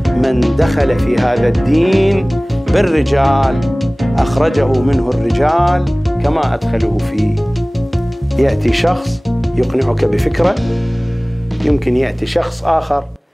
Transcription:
<<
  \new Staff \with { instrumentName = "Grand piano" } { \time 7/4 \key bes \minor \tempo 4 = 160 f'4 des'8 ees'8 f'8 des'4 bes8 f'8 des'8 f'8 aes'8 f'8 des'8 | f'4 des'8 ees'8 f'8 des'4 bes8 f'8 des'8 f'8 aes'8 f'8 des'8 | f'4 des'8 ees'8 f'8 des'4 bes8 f'8 des'8 f'8 aes'8 f'8 des'8 | f'4 des'8 ees'8 f'8 des'4 bes8 f'8 des'8 f'8 aes'8 f'8 des'8 |
<bes des' f' bes'>1.~ <bes des' f' bes'>4 | }
  \new Staff \with { instrumentName = "Hollow-body jazz guitar" } { \clef bass \time 7/4 \key bes \minor <des aes c'>4 r8 <des aes des'>16 r16 <des aes c'>16 <des aes c'>8. r8 <des aes bes>16 r16 <des aes c'>8 r16 <des aes c'>4~ <des aes c'>16 r4 | <des aes c'>4 r8 <des aes des'>16 r16 <des aes des'>16 <des aes c'>8. r8 <des aes c'>16 r16 <des aes c'>8 r16 <des aes c'>4~ <des aes c'>16 r4 | r1. r4 | r1. r4 |
r1. r4 | }
  \new Staff \with { instrumentName = "Fretless electric bass" } { \clef bass \time 7/4 \key bes \minor bes,,8 r16 des,8. aes,,8 r16 bes,,8 r16 bes,,16 r16 bes,,8. bes,,8 r16 aes,,8. bes,,8 r16 bes,,16 r16 | bes,,8 r16 des,8. aes,,8 r16 bes,,8 r16 bes,,16 r16 bes,,8. bes,,8 r16 aes,,8. bes,,8 r16 bes,,16 r16 | bes,,8 r16 des,8. aes,,8 r16 bes,,8 r16 bes,,16 r16 bes,,8. bes,,8 r16 aes,,8. bes,,8 r16 bes,,16 r16 | bes,,8 r16 des,8. aes,,8 r16 bes,,8 r16 bes,,16 r16 bes,,8. bes,,8 r16 aes,,8. bes,,8 r16 bes,,16 r16 |
bes,,1.~ bes,,4 | }
  \new DrumStaff \with { instrumentName = "Drums" } \drummode { \time 7/4 <hh bd>8 hh8 <hh sn>8 <hh bd>8 <hh bd>8 <hh bd>8 <hh sn>8 hh8 <hh bd>8 hh8 <hh sn>8 hh8 hh8 <hh sn>8 | <hh bd>8 hh8 hh8 hh8 <hh bd>8 hh8 hh8 hh8 <hh bd>8 hh8 hh8 hh8 <hh bd>8 hh8 | <hh bd>8 hh8 hh8 <hh bd>8 <hh bd>8 <hh bd>8 hh8 hh8 <hh bd>8 hh8 hh8 hh8 hh8 hh8 | <hh bd>8 hh8 hh8 hh8 <hh bd>8 hh8 hh8 hh8 <hh bd>8 hh8 hh8 hh8 \tuplet 3/2 { <hh bd tommh>16 r16 bd16 hh16 sn16 r16 } |
<bd cymr>4 r4 r8 sn16 sn16 bd4 r4 r4 r4 | }
>>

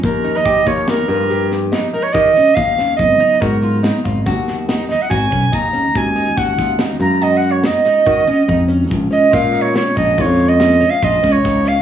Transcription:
<<
  \new Staff \with { instrumentName = "Soprano saxophone" } { \time 7/4 \key ees \minor \tempo 4 = 142 bes'8. ees''8. des''8 bes'8 bes'4 r4 bes'16 des''16 ees''4 f''4 | ees''4 bes'4 r2 r8 ees''16 ges''16 aes''4 bes''4 | aes''4 ges''4 r8 bes''8 \tuplet 3/2 { ees''8 ges''8 des''8 } ees''2~ ees''8 r8 | r8 ees''8 \tuplet 3/2 { f''4 des''8 } des''8 ees''8 \tuplet 3/2 { des''4 ees''8~ ees''4 f''8 ees''4 des''8~ } des''8 f''8 | }
  \new Staff \with { instrumentName = "Twelve-string acoustic guitar" } { \time 7/4 \key ees \minor r8 ees'8 g'8 f'8 ees'8 f'8 g'4 ees'8 ees'8 g'8 des'8 ees'8 des'8 | r8 ees'8 ges'8 f'8 ees'8 f'8 ges'4 ees'8 ees'8 ges'8 des'8 ees'8 des'8 | r8 ees'8 ges'8 f'8 ees'8 f'8 ges'4 ees'8 ees'8 ges'8 des'8 ees'8 des'8 | r8 des'8 f'8 ees'8 des'8 ees'8 f'4 des'8 des'8 f'8 des'8 ees'8 des'8 | }
  \new Staff \with { instrumentName = "Tine electric piano" } { \time 7/4 \key ees \minor <f bes ees' g'>1.~ <f bes ees' g'>4 | <des ges ces' ees'>1.~ <des ges ces' ees'>4 | <ees aes des' ges'>1.~ <ees aes des' ges'>4 | <ees aes des' f'>1.~ <ees aes des' f'>4 | }
  \new Staff \with { instrumentName = "Picked electric bass" } { \clef bass \time 7/4 \key ees \minor ees,4 ees,8 ees,4 g,2 r8 ees8 r8 ees,4 | aes,,8 r8 aes,4. aes,,8 ees,2 aes,,8 ces,8 ees,4 | ees,4 ees,8 ees,4 ges,2 r8 ees8 r8 f,4 | bes,,8 r8 bes,4. bes,,8 f,2 bes,,8 des,8 des,4 | }
  \new DrumStaff \with { instrumentName = "Drums" } \drummode { \time 7/4 <hh bd>8 hh8 <hh bd>8 <hh bd>8 <hh sn>8 hh8 hh8 <hh sn>8 <hh sn>8 hh8 <hh bd>8 hh8 <hh bd>8 <hh sn>8 | <hh bd>8 hh8 <hh bd>8 hh8 <hh sn>8 <hh bd>8 <hh bd sn>8 <hh sn>8 <hh sn>8 <hh sn>8 <hh bd>8 <hh bd>8 <hh bd>8 hh8 | <hh bd>8 hh8 <hh bd>8 <hh bd sn>8 <hh sn>8 hh8 hh8 hh8 <hh sn>8 <hh sn>8 <hh bd>8 hh8 <hh bd>8 hh8 | <hh bd>8 hh8 <hh bd>8 hh8 <hh sn>8 <hh bd>8 <hh bd>8 hh8 <hh sn>8 hh8 <hh bd>8 <hh bd sn>8 <hh bd sn>8 hh8 | }
>>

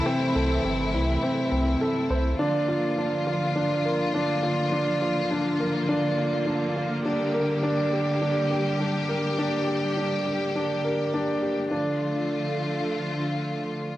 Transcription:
<<
  \new Staff \with { instrumentName = "Grand piano" } { \time 4/4 \key d \minor \tempo 4 = 103 c'8 a'8 c'8 e'8 c'8 c'8 a'8 c''8 | d'8 f'8 d'8 f'8 d'8 bes'8 d'8 f'8 | d'8 f'8 d'8 bes'8 d'8 f'8 d'8 f'8 | d'8 bes'8 d'8 g'8 d'8 g'8 d'8 bes'8 |
d'8 g'8 d'8 g'8 d'8 bes'8 d'8 g'8 | d'8 r2. r8 | }
  \new Staff \with { instrumentName = "String section" } { \clef bass \time 4/4 \key d \minor << { <e e'>1 | <f f'>1~ | <f f'>1 | <g g'>1~ |
<g g'>1 | <d f a f'>1 | } \\ { <c a>1 | <d bes>1~ | <d bes>1~ | <d bes>1~ |
<d bes>1 | r1 | } >> }
  \new Staff \with { instrumentName = "Sub bass" } { \clef bass \time 4/4 \key d \minor r8 c,8 g,,8 c,8 r8 c,8 r8 c,8 | r1 | r1 | r1 |
r1 | r1 | }
>>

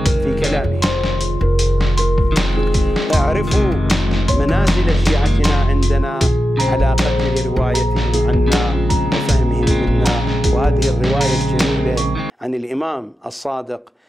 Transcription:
<<
  \new Staff \with { instrumentName = "Felt piano" } { \time 4/4 \key f \phrygian \tempo 4 = 78 bes'8 des''8 c''8. bes'8. bes'8. aes'8. | r4. des''8 r2 | aes'8 c''8 c''8. aes'8. aes'8. f'8. | r4. aes'8 r2 | }
  \new Staff \with { instrumentName = "Celesta" } { \time 4/4 \key f \phrygian aes'8 aes'8 c'''8 aes'8 aes'8 c'''8 aes'8 aes'8 | c'''8 aes'8 aes'8 c'''8 aes'8 aes'8 c'''8 aes'8 | aes'8 bes''8 aes'8 aes'8 bes''8 aes'8 aes'8 bes''8 | aes'8 aes'8 bes''8 aes'8 aes'8 bes''8 bes'8 des'''16 r16 | }
  \new Staff \with { instrumentName = "Ambient pad" } { \time 4/4 \key f \phrygian <ees aes f'>1~ | <ees aes f'>1 | <des bes aes'>1~ | <des bes aes'>1 | }
  \new Staff \with { instrumentName = "Clean electric guitar" } { \clef bass \time 4/4 \key f \phrygian <ees aes c'>8 <ees aes c'>16 r2 r16 <ees aes c'>4~ | <ees aes c'>8 <c ees aes>2 r16 <ees aes bes>16 r4 | r8 <des aes c'>16 r2 r16 <des aes c'>4~ | <des aes c'>8 <des aes c'>2 <des aes c'>4~ <des aes c'>16 <ees aes c'>16 | }
  \new Staff \with { instrumentName = "Upright bass" } { \clef bass \time 4/4 \key f \phrygian f,,8. f,,4 f,,2 r16 | f,,8. f,,4 f,,2 r16 | bes,,8. bes,,4 bes,,2 r16 | bes,,8. bes,,4 bes,,2 r16 | }
  \new DrumStaff \with { instrumentName = "Drums" } \drummode { \time 4/4 <hh bd>8 hh8 <hh sn>16 sn16 hh8 hh16 sn16 hh16 bd16 <hh sn>8 <hh bd>16 sn16 | <hh bd>8 <hh bd>8 <hh sn>16 sn16 <hh bd>8 <hh sn>16 sn16 <hh sn>16 hh16 <hh sn>8 hh8 | <hh bd>8 hh8 <hh sn>16 sn16 hh8 hh16 sn16 hh16 bd16 <hh sn>8 <hh bd>16 sn16 | <hh bd>8 <hh bd>8 <hh sn>16 sn16 <hh bd>8 hh16 sn16 hho16 hh16 <hh sn>8 hh8 | }
>>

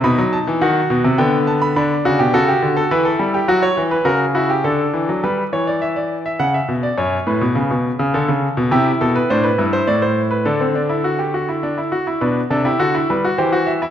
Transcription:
<<
  \new Staff \with { instrumentName = "Grand piano" } { \time 3/4 \key e \minor \tempo 4 = 104 << { b''8 a''8 fis''4 g''8 a''16 b''16 | b''8 fis'16 g'16 a'16 g'8 a'16 b'16 a'8 g'16 | fis'16 cis''8 b'16 ais'8 fis'16 g'16 a'4 | b'8 cis''16 d''16 e''16 d''8 e''16 fis''16 e''8 d''16 |
cis''8 b'4. a'4 | \key g \major g'8 a'16 b'16 c''16 b'8 c''16 d''16 c''8 b'16 | a'2~ a'8 r8 | b'8 a'16 g'16 a'8 b'8 c''8 e''8 | } \\ { dis'4 fis'4 b4 | d'4 fis'4 e'4~ | e'4 fis'8 e'8 d'4 | r2. |
r2. | e'4 d'8 e'4. | d'16 c'16 d'16 e'16 fis'16 g'16 fis'16 e'16 d'16 e'16 fis'16 e'16 | d'8 d'16 e'16 fis'16 e'8 fis'16 g'16 fis'8 e'16 | } >> }
  \new Staff \with { instrumentName = "Grand piano" } { \clef bass \time 3/4 \key e \minor b,16 fis8 e16 dis8 b,16 c16 d4 | d8 cis16 b,16 cis8 d8 e8 g8 | fis8 e8 cis4 d8 e16 fis16 | g8 e4. cis8 b,8 |
fis,8 a,16 b,16 cis16 b,8 cis16 d16 cis8 b,16 | \key g \major c8 b,8 a,8 g,8 a,4 | d2~ d8 r8 | b,8 c8 d8 g8 e4 | }
>>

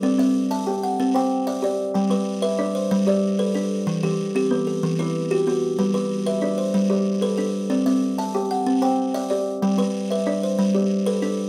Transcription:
<<
  \new Staff \with { instrumentName = "Kalimba" } { \time 12/8 \key g \major \tempo 4. = 125 << { a'8 e''4. r8 fis''4 g''4. d''4~ | d''8 b'4. r8 c''4 d''4. a'4~ | a'8 g'4. r8 a'4 b'4. fis'4~ | fis'8 b'4. r8 c''4. r4 a'4~ |
a'8 e''4. r8 fis''4 g''4. d''4~ | d''8 b'4. r8 c''4. r4 a'4 | } \\ { c'4 r8 e''4 r8 c'4 r8 e''4 r8 | g4 r8 b'4 r8 g4 r8 b'4 r8 | e4 r8 g'4 r8 e4 r8 g'4 r8 | g4 r8 b'4 r8 g4 r8 b'4 r8 |
c'4 r8 e''4 r8 c'4 r8 e''4 r8 | g4 r8 b'4 r8 g4 r8 b'4 r8 | } >> }
  \new Staff \with { instrumentName = "Kalimba" } { \time 12/8 \key g \major << { d''4 r8 a''8 g''4. g''4 d''4. | g''4 r8 e''8 d''4. d''4 a'4. | r4. c'8 b'4. b'4 fis'4. | b'4 r8 e''8 d''4. d''4 a'4. |
d''4 r8 a''8 g''4. g''4 d''4. | g''4 r8 e''8 d''4. d''4 a'4. | } \\ { r8 c'4 r8 g'4 r8 c''4 r8 g'4 | r8 g4 r8 d'4 r8 g'4 r8 d'4 | r8 e4 r8 b4 r8 e'4 r8 b4 | r8 g4 r8 d'4 r8 g'4 r8 d'4 |
r8 c'4 r8 g'4 r8 c''4 r8 g'4 | r8 g4 r8 d'4 r8 g'4 r8 d'4 | } >> }
>>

